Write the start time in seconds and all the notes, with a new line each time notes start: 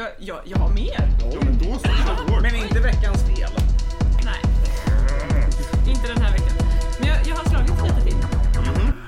0.55 E4, kick, closed hi-hat
0.60 B4
0.67 B5, closed hi-hat
0.77 closed hi-hat
0.88 closed hi-hat
0.98 kick, closed hi-hat
1.10 closed hi-hat
1.20 closed hi-hat
1.31 closed hi-hat
1.42 kick, closed hi-hat
1.53 closed hi-hat
1.63 closed hi-hat
1.74 closed hi-hat
1.85 kick, closed hi-hat
1.96 closed hi-hat
2.06 closed hi-hat
2.18 closed hi-hat
2.28 kick, closed hi-hat
2.39 closed hi-hat
2.49 closed hi-hat
2.61 closed hi-hat
2.71 kick, closed hi-hat
2.82 closed hi-hat
2.93 kick, closed hi-hat
3.04 closed hi-hat
3.14 kick, closed hi-hat
3.26 closed hi-hat
3.36 closed hi-hat
3.47 closed hi-hat
3.57 kick, closed hi-hat
3.69 closed hi-hat
3.79 closed hi-hat
3.90 closed hi-hat
4.01 kick, closed hi-hat
4.12 closed hi-hat
4.22 closed hi-hat
4.34 closed hi-hat
4.44 kick, closed hi-hat
4.55 closed hi-hat
4.65 closed hi-hat
4.77 closed hi-hat
4.87 kick, closed hi-hat
4.98 closed hi-hat
5.08 closed hi-hat
5.20 closed hi-hat
5.30 kick, closed hi-hat
5.41 closed hi-hat
5.52 closed hi-hat
5.63 closed hi-hat
5.73 kick, closed hi-hat
5.85 closed hi-hat
5.95 closed hi-hat
6.06 closed hi-hat
6.16 kick, closed hi-hat
6.28 closed hi-hat
6.38 kick, closed hi-hat
6.49 closed hi-hat
6.60 kick, closed hi-hat
6.71 closed hi-hat
6.81 closed hi-hat
6.93 closed hi-hat
7.03 kick, closed hi-hat
7.14 closed hi-hat
7.24 closed hi-hat
7.36 closed hi-hat
7.46 E2, kick, closed hi-hat
7.57 E1 E3, closed hi-hat
7.67 E1 E2, closed hi-hat
7.79 E2, closed hi-hat
7.89 B2, kick, closed hi-hat
8.00 E1, closed hi-hat
8.11 E1 F2, closed hi-hat
8.22 E2, closed hi-hat
8.32 E2, kick, closed hi-hat
8.44 E1 E2, closed hi-hat
8.54 E1 E2, closed hi-hat
8.65 E2, closed hi-hat
8.75 E1, kick, closed hi-hat
8.87 E1 E2, closed hi-hat